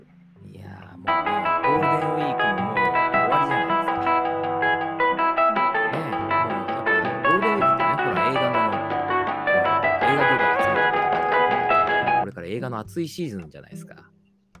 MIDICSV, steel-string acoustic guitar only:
0, 0, Header, 1, 3, 480
1, 0, Start_track
1, 0, Tempo, 372439
1, 1401, Time_signature, 12, 3, 24, 8
1, 15772, End_track
2, 0, Start_track
2, 0, Title_t, "Steel-string acoustic guitar"
2, 0, Program_c, 0, 25
2, 1402, Note_on_c, 0, 40, 68
2, 1650, Note_on_c, 0, 56, 47
2, 1878, Note_on_c, 0, 52, 53
2, 2129, Note_on_c, 0, 59, 49
2, 2366, Note_on_c, 0, 47, 53
2, 2613, Note_off_c, 0, 56, 0
2, 2618, Note_on_c, 0, 56, 46
2, 2844, Note_off_c, 0, 40, 0
2, 2849, Note_on_c, 0, 40, 68
2, 3070, Note_off_c, 0, 56, 0
2, 3086, Note_on_c, 0, 56, 50
2, 3315, Note_off_c, 0, 52, 0
2, 3320, Note_on_c, 0, 52, 54
2, 3326, Note_off_c, 0, 47, 0
2, 3553, Note_off_c, 0, 59, 0
2, 3569, Note_on_c, 0, 59, 54
2, 3801, Note_on_c, 0, 47, 61
2, 4031, Note_off_c, 0, 56, 0
2, 4046, Note_on_c, 0, 56, 46
2, 4255, Note_off_c, 0, 47, 0
2, 4258, Note_off_c, 0, 56, 0
2, 4272, Note_off_c, 0, 40, 0
2, 4288, Note_on_c, 0, 40, 66
2, 4552, Note_on_c, 0, 56, 45
2, 4767, Note_off_c, 0, 52, 0
2, 4772, Note_on_c, 0, 52, 48
2, 5006, Note_off_c, 0, 59, 0
2, 5021, Note_on_c, 0, 59, 51
2, 5249, Note_on_c, 0, 47, 49
2, 5487, Note_off_c, 0, 56, 0
2, 5502, Note_on_c, 0, 56, 45
2, 5707, Note_off_c, 0, 40, 0
2, 5723, Note_on_c, 0, 40, 70
2, 5959, Note_off_c, 0, 56, 0
2, 5975, Note_on_c, 0, 56, 51
2, 6207, Note_off_c, 0, 52, 0
2, 6210, Note_off_c, 0, 47, 0
2, 6213, Note_on_c, 0, 52, 53
2, 6436, Note_off_c, 0, 40, 0
2, 6452, Note_on_c, 0, 40, 51
2, 6678, Note_off_c, 0, 40, 0
2, 6684, Note_on_c, 0, 42, 64
2, 6925, Note_off_c, 0, 42, 0
2, 6931, Note_on_c, 0, 44, 50
2, 7145, Note_off_c, 0, 56, 0
2, 7171, Note_off_c, 0, 44, 0
2, 7178, Note_off_c, 0, 59, 0
2, 7182, Note_on_c, 0, 45, 73
2, 7411, Note_on_c, 0, 57, 49
2, 7641, Note_off_c, 0, 52, 0
2, 7647, Note_on_c, 0, 52, 51
2, 7897, Note_on_c, 0, 61, 50
2, 8130, Note_on_c, 0, 40, 59
2, 8137, Note_off_c, 0, 45, 0
2, 8379, Note_off_c, 0, 57, 0
2, 8384, Note_on_c, 0, 57, 50
2, 8611, Note_off_c, 0, 40, 0
2, 8621, Note_on_c, 0, 45, 71
2, 8845, Note_off_c, 0, 57, 0
2, 8860, Note_on_c, 0, 57, 48
2, 9086, Note_off_c, 0, 52, 0
2, 9092, Note_on_c, 0, 52, 58
2, 9325, Note_off_c, 0, 61, 0
2, 9341, Note_on_c, 0, 61, 52
2, 9567, Note_on_c, 0, 40, 59
2, 9577, Note_off_c, 0, 45, 0
2, 9804, Note_off_c, 0, 57, 0
2, 9820, Note_on_c, 0, 57, 43
2, 10028, Note_off_c, 0, 57, 0
2, 10028, Note_off_c, 0, 61, 0
2, 10046, Note_off_c, 0, 52, 0
2, 10050, Note_off_c, 0, 40, 0
2, 10297, Note_on_c, 0, 62, 51
2, 10528, Note_on_c, 0, 57, 58
2, 10780, Note_on_c, 0, 64, 61
2, 11016, Note_on_c, 0, 45, 55
2, 11249, Note_off_c, 0, 62, 0
2, 11265, Note_on_c, 0, 62, 49
2, 11484, Note_on_c, 0, 50, 69
2, 11494, Note_off_c, 0, 45, 0
2, 11725, Note_off_c, 0, 62, 0
2, 11740, Note_on_c, 0, 62, 53
2, 11953, Note_off_c, 0, 57, 0
2, 11969, Note_on_c, 0, 57, 55
2, 12209, Note_on_c, 0, 47, 56
2, 12449, Note_off_c, 0, 47, 0
2, 12454, Note_on_c, 0, 49, 52
2, 12668, Note_off_c, 0, 50, 0
2, 12683, Note_on_c, 0, 50, 54
2, 12692, Note_off_c, 0, 49, 0
2, 12899, Note_off_c, 0, 57, 0
2, 12905, Note_off_c, 0, 62, 0
2, 12926, Note_off_c, 0, 50, 0
2, 12926, Note_on_c, 0, 40, 80
2, 12939, Note_on_c, 0, 56, 57
2, 13173, Note_off_c, 0, 64, 0
2, 13178, Note_on_c, 0, 68, 60
2, 13396, Note_on_c, 0, 52, 61
2, 13406, Note_on_c, 0, 59, 53
2, 13892, Note_on_c, 0, 47, 59
2, 13896, Note_off_c, 0, 68, 0
2, 13901, Note_on_c, 0, 68, 61
2, 14131, Note_off_c, 0, 59, 0
2, 14136, Note_on_c, 0, 59, 50
2, 14359, Note_off_c, 0, 40, 0
2, 14364, Note_on_c, 0, 40, 81
2, 14365, Note_off_c, 0, 56, 0
2, 14371, Note_on_c, 0, 56, 64
2, 14596, Note_off_c, 0, 59, 0
2, 14611, Note_on_c, 0, 59, 53
2, 14842, Note_off_c, 0, 52, 0
2, 14842, Note_off_c, 0, 59, 0
2, 14846, Note_off_c, 0, 47, 0
2, 14848, Note_on_c, 0, 52, 64
2, 14858, Note_on_c, 0, 59, 58
2, 15328, Note_off_c, 0, 59, 0
2, 15342, Note_on_c, 0, 47, 66
2, 15354, Note_on_c, 0, 59, 46
2, 15566, Note_off_c, 0, 59, 0
2, 15581, Note_on_c, 0, 59, 49
2, 15772, Note_off_c, 0, 40, 0
2, 15772, Note_off_c, 0, 47, 0
2, 15772, Note_off_c, 0, 52, 0
2, 15772, Note_off_c, 0, 56, 0
2, 15772, Note_off_c, 0, 59, 0
2, 15772, Note_off_c, 0, 68, 0
2, 15772, End_track
3, 0, Start_track
3, 0, Title_t, "Muted steel-string acoustic guitar strokes"
3, 10051, Note_on_c, 9, 29, 73
3, 10180, Note_off_c, 9, 29, 0
3, 15772, End_track
0, 0, End_of_file